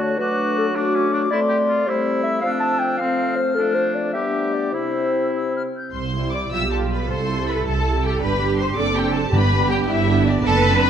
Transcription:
0.00 0.18 D3 medium
0.00 0.16 A3 medium
0.00 0.17 F#4 medium
0.00 0.19 F#4 medium
0.00 0.20 C#5 medium
0.00 0.18 A5 soft
0.18 1.30 F#3 medium
0.18 0.73 A3 medium
0.18 0.73 D4 medium
0.18 0.77 F#4 medium
0.18 0.56 B4 medium
0.18 0.75 D6 medium
0.58 0.66 A4 medium
0.74 1.29 A3 medium
0.74 1.30 D4 medium
0.74 0.96 D4 medium
0.74 1.30 F#4 medium
0.74 1.31 D6 soft
0.95 1.12 C#4 medium
1.13 1.21 D4 medium
1.30 1.85 A3 medium
1.30 1.89 A3 medium
1.30 1.86 C4 soft
1.30 1.40 E4 medium
1.30 1.89 D5 medium
1.30 1.90 C6 soft
1.49 1.57 G4 medium
1.68 1.90 F4 medium
1.87 2.43 G3 medium
1.87 2.41 A3 medium
1.87 2.41 C4 medium
1.87 2.44 E4 medium
1.87 2.23 C5 medium
1.87 3.00 E6 medium
2.23 2.41 E5 medium
2.41 3.40 F3 medium
2.41 2.98 A3 medium
2.41 2.98 C4 soft
2.41 2.99 D4 medium
2.41 2.50 F5 medium
2.60 2.81 A5 medium
2.79 2.97 G5 medium
2.97 3.56 A3 medium
2.97 3.56 C4 medium
2.97 3.36 C4 medium
2.97 3.37 F5 medium
2.97 3.90 F6 soft
3.36 3.56 C5 medium
3.55 4.16 F3 medium
3.55 4.15 A3 medium
3.55 4.13 D4 soft
3.55 4.12 D4 medium
3.55 3.76 A4 medium
3.75 3.97 C5 medium
3.95 4.12 D5 medium
4.13 4.76 G3 medium
4.13 4.74 B3 soft
4.13 4.73 D4 medium
4.13 4.73 G4 medium
4.13 4.55 E5 medium
4.13 4.76 D6 soft
4.54 4.72 D5 medium
4.72 5.75 C3 soft
4.72 5.72 C4 soft
4.72 5.74 E4 medium
4.72 5.63 E4 medium
4.72 5.72 C5 medium
4.72 5.31 E6 soft
5.35 5.54 E6 medium
5.56 5.62 F6 medium
5.77 5.95 G6 medium
5.94 6.45 C2 medium
5.94 6.30 C5 medium
5.94 6.30 C6 medium
6.14 6.51 G3 soft
6.14 6.51 E4 soft
6.32 6.52 D5 medium
6.32 6.52 D6 medium
6.52 7.02 B1 medium
6.52 6.70 G3 soft
6.52 6.69 F4 medium
6.52 7.05 G4 medium
6.52 6.60 E5 medium
6.52 6.71 E6 medium
6.70 7.08 G3 soft
6.70 7.08 F4 medium
6.70 6.79 A4 medium
6.70 6.79 A5 medium
6.91 7.09 B4 medium
6.91 7.09 B5 medium
7.08 7.59 C2 medium
7.08 8.21 A4 medium
7.08 7.46 C5 medium
7.08 7.47 C6 medium
7.27 7.83 G3 medium
7.27 7.83 E4 medium
7.48 7.66 B4 medium
7.48 7.66 B5 medium
7.65 8.14 C2 medium
7.65 8.02 A4 medium
7.65 8.03 A5 medium
7.84 8.20 G3 medium
7.84 8.21 E4 soft
8.03 8.21 G4 medium
8.03 8.21 G5 medium
8.20 8.70 G1 medium
8.20 8.39 G3 medium
8.20 8.39 D4 medium
8.20 8.76 G4 medium
8.20 8.58 B4 medium
8.20 8.57 B5 medium
8.40 8.76 G3 medium
8.40 8.75 D4 medium
8.57 8.67 C5 medium
8.57 8.76 C6 medium
8.75 9.26 F#1 medium
8.75 8.95 C4 medium
8.75 8.95 D4 medium
8.75 9.32 A4 medium
8.75 8.96 D5 medium
8.75 8.95 D6 loud
8.95 9.32 C4 medium
8.95 9.32 D4 medium
8.95 9.14 G4 medium
8.95 9.14 G5 loud
9.14 9.32 A4 medium
9.14 9.32 A5 medium
9.32 9.81 G1 medium
9.32 9.84 G2 medium
9.32 9.49 B3 medium
9.32 9.50 D4 medium
9.32 10.42 G4 medium
9.32 9.69 B4 medium
9.32 9.70 B5 loud
9.51 10.05 B3 medium
9.51 10.06 D4 medium
9.70 9.88 G4 medium
9.70 9.78 G5 medium
9.87 10.37 G1 medium
9.87 10.25 E4 medium
9.87 10.25 E5 loud
10.07 10.44 B3 medium
10.07 10.44 D4 medium
10.25 10.33 D4 medium
10.25 10.45 D5 medium
10.44 10.90 F#1 medium
10.44 10.81 A4 loud
10.44 10.90 B4 loud
10.44 10.82 A5 loud
10.63 10.90 C4 medium
10.63 10.90 D4 medium
10.81 10.90 B4 loud
10.81 10.90 B5 loud

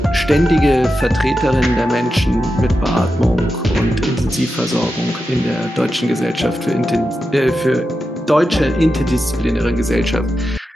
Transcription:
0.04 0.29 F1 loud
0.04 4.25 F3 medium
0.04 4.25 C4 medium
0.04 4.25 E4 medium
0.04 4.25 G4 medium
0.04 0.33 F5 loud
0.04 kick loud
0.04 low conga medium
0.04 shaker medium
0.20 shaker medium
0.30 0.80 F1 loud
0.30 0.87 G5 loud
0.30 cross-stick medium
0.30 open hi-hat medium
0.30 shaker loud
0.46 cross-stick medium
0.46 shaker medium
0.57 kick loud
0.57 high bongo medium
0.57 low conga medium
0.57 shaker medium
0.73 shaker medium
0.84 1.09 G1 loud
0.84 1.02 E5 loud
0.84 open hi-hat medium
0.84 low bongo medium
0.84 shaker loud
0.99 3.77 A5 loud
0.99 shaker medium
1.11 1.50 A1 loud
1.11 kick loud
1.11 low conga medium
1.11 shaker medium
1.26 shaker medium
1.37 cross-stick loud
1.37 open hi-hat medium
1.37 shaker loud
1.52 1.63 G1 medium
1.52 low bongo medium
1.52 shaker soft
1.63 kick medium
1.63 clap medium
1.63 high bongo medium
1.63 shaker medium
1.79 low bongo soft
1.79 shaker medium
1.90 cross-stick medium
1.90 open hi-hat medium
1.90 shaker medium
2.05 high bongo medium
2.05 shaker medium
2.17 2.56 F1 loud
2.17 kick loud
2.17 low conga medium
2.17 shaker medium
2.32 shaker medium
2.43 open hi-hat medium
2.43 shaker loud
2.58 2.94 F1 loud
2.58 shaker medium
2.70 kick loud
2.70 high bongo medium
2.70 low conga medium
2.70 shaker medium
2.86 snare medium
2.86 shaker medium
2.96 3.21 F2 loud
2.96 cross-stick loud
2.96 open hi-hat medium
2.96 low bongo medium
2.96 shaker loud
3.12 shaker medium
3.23 3.37 G1 loud
3.23 kick loud
3.23 low conga medium
3.23 shaker medium
3.38 3.49 G1 medium
3.38 cross-stick loud
3.38 shaker soft
3.50 open hi-hat medium
3.50 shaker loud
3.65 3.75 F1 medium
3.65 kick loud
3.65 snare medium
3.65 low bongo medium
3.65 shaker medium
3.76 3.90 A1 loud
3.76 kick medium
3.76 clap medium
3.76 high bongo medium
3.76 shaker medium
3.91 4.02 G1 medium
3.91 low bongo soft
3.91 shaker medium
4.03 cross-stick medium
4.03 snare medium
4.03 open hi-hat medium
4.03 shaker medium
4.18 4.28 F1 medium
4.18 high bongo medium
4.18 shaker medium
4.27 8.50 D3 medium
4.27 6.38 E3 medium
4.27 6.36 F3 medium
4.27 10.57 A3 medium
4.27 8.50 C4 medium
4.27 6.37 D4 medium
4.27 6.39 D4 medium
4.27 8.50 F5 medium
4.27 4.79 F5 loud
4.27 downlifter medium
4.27 low conga medium
4.27 shaker medium
4.32 6.39 C5 medium
4.45 shaker medium
4.56 shaker medium
4.71 low bongo medium
4.71 shaker medium
4.82 6.38 G5 loud
4.82 high bongo medium
4.82 low conga medium
4.82 shaker medium
4.98 shaker medium
5.09 low bongo medium
5.09 shaker medium
5.24 shaker medium
5.35 low conga medium
5.35 shaker medium
5.51 shaker soft
5.62 shaker medium
5.77 low bongo medium
5.77 shaker soft
5.88 high bongo medium
5.88 shaker medium
6.04 low bongo soft
6.04 shaker soft
6.15 shaker medium
6.30 shaker medium
6.39 8.51 E3 medium
6.39 8.49 F3 medium
6.39 8.50 D4 medium
6.39 10.57 D4 medium
6.39 7.50 F5 loud
6.39 low conga medium
6.39 shaker medium
6.45 8.52 C5 medium
6.57 shaker medium
6.68 shaker medium
6.83 low bongo medium
6.83 shaker medium
6.95 high bongo medium
6.95 low conga medium
6.95 shaker medium
7.11 shaker medium
7.21 low bongo medium
7.21 shaker loud
7.36 shaker soft
7.48 8.28 C5 medium
7.48 low conga medium
7.48 shaker medium
7.64 shaker soft
7.74 shaker medium
7.90 low bongo medium
7.90 shaker soft
8.00 high bongo medium
8.00 shaker medium
8.16 low bongo soft
8.16 shaker soft
8.27 shaker medium
8.43 shaker medium
8.52 10.57 A#1 medium
8.52 10.57 A#2 medium
8.52 10.57 A3 medium
8.52 10.57 D4 medium
8.52 10.57 G4 medium
8.52 low conga medium
8.52 shaker medium
8.57 10.57 C5 medium
8.69 shaker medium
8.81 shaker medium
8.96 low bongo medium
8.96 shaker medium
9.07 high bongo medium
9.07 low conga medium
9.07 shaker medium
9.23 shaker medium
9.34 low bongo medium
9.34 shaker loud
9.49 shaker medium
9.60 low conga medium
9.60 shaker medium
9.76 shaker soft
9.87 shaker medium
10.02 low bongo medium
10.02 shaker soft
10.13 high bongo medium
10.13 shaker medium
10.28 low bongo soft
10.28 shaker soft
10.40 shaker medium

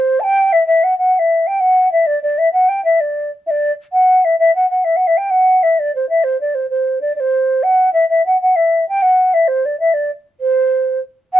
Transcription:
0.00 0.21 C5 medium
0.20 0.54 G5 medium
0.20 0.24 A5 medium
0.52 0.66 E5 medium
0.67 0.85 E5 medium
0.83 0.97 F#5 medium
0.98 1.14 F#5 medium
1.14 1.20 F#5 medium
1.19 1.48 E5 medium
1.47 1.61 G5 medium
1.60 1.91 F#5 medium
1.92 2.08 E5 medium
2.06 2.22 D5 medium
2.22 2.40 D5 medium
2.38 2.52 E5 medium
2.53 2.70 F#5 medium
2.68 2.84 G5 medium
2.84 3.02 E5 medium
3.00 3.31 D5 medium
3.46 3.72 D5 medium
3.46 3.51 E5 medium
3.92 4.26 F#5 medium
4.24 4.38 E5 medium
4.39 4.54 E5 medium
4.55 4.69 F#5 medium
4.70 4.86 F#5 medium
4.84 4.98 E5 medium
4.96 5.08 F#5 medium
5.07 5.19 E5 medium
5.17 5.32 G5 medium
5.30 5.64 F#5 medium
5.63 5.80 E5 medium
5.79 5.95 D5 medium
5.95 6.08 C5 medium
6.09 6.25 E5 medium
6.23 6.40 C5 medium
6.40 6.56 D5 medium
6.54 6.69 C5 medium
6.70 6.99 C5 medium
7.01 7.15 D5 medium
7.15 7.21 D5 medium
7.20 7.64 C5 medium
7.63 7.92 F#5 medium
7.93 8.07 E5 medium
8.09 8.25 E5 medium
8.26 8.40 F#5 medium
8.41 8.57 F#5 medium
8.56 8.87 E5 medium
8.88 9.03 G5 medium
9.02 9.35 F#5 medium
9.33 9.49 E5 medium
9.48 9.67 C5 medium
9.65 9.79 D5 medium
9.79 9.95 E5 medium
9.93 10.11 D5 medium
10.40 11.00 C5 medium
11.33 11.39 F#5 loud

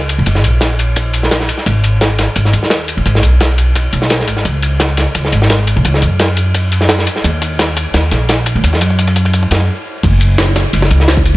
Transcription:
0.00 0.20 C#2 medium
0.09 closed hi-hat medium
0.09 ride medium
0.19 0.26 F#1 medium
0.19 ride soft
0.26 0.44 F#1 medium
0.26 kick medium
0.26 closed hi-hat medium
0.26 ride medium
0.35 snare soft
0.44 1.48 A#1 medium
0.44 closed hi-hat loud
0.44 ride medium
0.61 kick medium
0.61 snare loud
0.61 closed hi-hat medium
0.61 ride medium
0.79 closed hi-hat medium
0.79 ride medium
0.96 kick medium
0.96 closed hi-hat medium
0.96 ride medium
1.13 closed hi-hat medium
1.13 ride medium
1.23 snare medium
1.31 kick loud
1.31 snare loud
1.31 closed hi-hat medium
1.31 ride medium
1.40 snare medium
1.49 closed hi-hat medium
1.49 ride medium
1.58 snare soft
1.66 2.26 G#1 medium
1.66 kick medium
1.66 closed hi-hat medium
1.66 ride medium
1.84 closed hi-hat medium
1.84 ride medium
2.01 kick loud
2.01 snare loud
2.01 closed hi-hat medium
2.01 ride medium
2.19 snare soft
2.19 closed hi-hat medium
2.19 ride medium
2.36 2.52 G#1 medium
2.36 kick medium
2.36 closed hi-hat medium
2.36 ride medium
2.45 snare soft
2.53 2.99 D#2 medium
2.53 closed hi-hat medium
2.53 ride medium
2.63 snare medium
2.70 kick medium
2.70 snare loud
2.70 closed hi-hat medium
2.70 ride medium
2.88 closed hi-hat medium
2.88 ride medium
2.97 3.05 G#1 medium
2.97 ride soft
3.06 3.23 G#1 medium
3.06 kick medium
3.06 closed hi-hat medium
3.06 ride medium
3.15 snare medium
3.23 3.92 B1 medium
3.23 closed hi-hat medium
3.23 ride medium
3.41 kick loud
3.41 snare loud
3.41 closed hi-hat medium
3.41 ride medium
3.58 closed hi-hat medium
3.58 ride medium
3.76 kick loud
3.76 closed hi-hat medium
3.76 ride medium
3.93 4.28 B1 medium
3.93 closed hi-hat medium
3.93 ride medium
4.02 snare medium
4.10 kick medium
4.10 snare loud
4.10 closed hi-hat medium
4.10 ride medium
4.20 snare medium
4.28 4.44 G#1 medium
4.28 closed hi-hat medium
4.28 ride medium
4.37 snare soft
4.45 5.05 C#2 medium
4.45 kick loud
4.45 closed hi-hat medium
4.45 ride medium
4.63 closed hi-hat medium
4.63 ride medium
4.80 kick loud
4.80 snare loud
4.80 closed hi-hat medium
4.80 ride medium
4.97 snare medium
4.97 closed hi-hat medium
4.97 ride medium
5.15 5.31 C#2 medium
5.15 kick loud
5.15 closed hi-hat medium
5.15 ride medium
5.25 snare soft
5.32 5.78 G#1 medium
5.32 closed hi-hat medium
5.32 ride medium
5.42 snare medium
5.50 kick loud
5.50 snare loud
5.50 closed hi-hat medium
5.50 ride medium
5.67 closed hi-hat medium
5.67 ride medium
5.76 5.84 C#2 medium
5.76 ride soft
5.85 6.04 C#2 loud
5.85 kick loud
5.85 closed hi-hat medium
5.85 ride medium
5.94 snare medium
6.02 7.06 F#2 medium
6.02 closed hi-hat medium
6.02 ride medium
6.19 kick loud
6.19 snare loud
6.19 closed hi-hat medium
6.19 ride medium
6.37 closed hi-hat medium
6.37 ride medium
6.54 kick loud
6.54 closed hi-hat medium
6.54 ride medium
6.72 closed hi-hat medium
6.72 ride medium
6.81 snare medium
6.89 kick loud
6.89 snare loud
6.89 closed hi-hat medium
6.89 ride medium
6.99 snare medium
7.07 closed hi-hat medium
7.07 ride medium
7.16 snare soft
7.24 7.84 D#2 medium
7.24 kick loud
7.24 closed hi-hat medium
7.24 ride medium
7.42 kick loud
7.42 closed hi-hat loud
7.42 ride medium
7.59 kick loud
7.59 snare loud
7.59 closed hi-hat medium
7.59 ride medium
7.77 kick loud
7.77 closed hi-hat loud
7.77 ride medium
7.94 8.10 D#2 medium
7.94 kick loud
7.94 snare loud
7.94 closed hi-hat medium
7.94 ride medium
8.11 8.57 A#1 medium
8.11 kick loud
8.11 snare soft
8.11 closed hi-hat medium
8.11 ride medium
8.29 kick loud
8.29 snare loud
8.29 closed hi-hat medium
8.29 ride medium
8.46 kick loud
8.46 closed hi-hat loud
8.46 ride medium
8.55 8.63 D#2 loud
8.55 ride soft
8.64 8.81 D#2 loud
8.64 kick loud
8.64 closed hi-hat medium
8.64 ride medium
8.73 kick medium
8.73 snare medium
8.81 9.51 F#2 medium
8.81 kick loud
8.81 closed hi-hat loud
8.81 ride medium
8.90 kick medium
8.99 kick loud
8.99 closed hi-hat medium
8.99 ride medium
9.07 kick medium
9.07 ride medium
9.16 kick loud
9.16 closed hi-hat loud
9.25 kick medium
9.25 ride medium
9.33 kick loud
9.33 closed hi-hat medium
9.33 ride medium
9.43 kick medium
9.51 9.69 F#2 loud
9.51 kick loud
9.51 snare loud
9.51 closed hi-hat loud
9.51 ride medium
9.60 kick medium
10.03 10.63 F#1 loud
10.03 kick loud
10.03 closed hi-hat medium
10.03 crash loud
10.03 ride medium
10.21 closed hi-hat loud
10.21 ride medium
10.38 snare loud
10.38 closed hi-hat medium
10.38 ride medium
10.56 snare soft
10.56 closed hi-hat loud
10.56 ride medium
10.73 10.89 F#1 medium
10.73 closed hi-hat medium
10.73 ride medium
10.82 snare soft
10.91 11.36 C#2 medium
10.91 closed hi-hat loud
10.91 ride medium
11.00 snare medium
11.08 snare loud
11.08 closed hi-hat medium
11.08 ride medium
11.17 kick loud
11.26 closed hi-hat loud
11.26 ride medium

